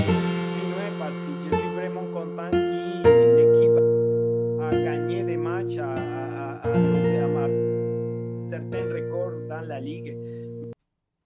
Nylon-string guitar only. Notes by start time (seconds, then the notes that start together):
0.07 F3 A4
1.52 A4
2.52 F4
3.04 A#2 A#4
4.72 F4
5.96 D4
6.64 A#2
6.74 F3
6.84 D4
6.94 F4
7.04 A#4
8.72 A#4
8.78 D5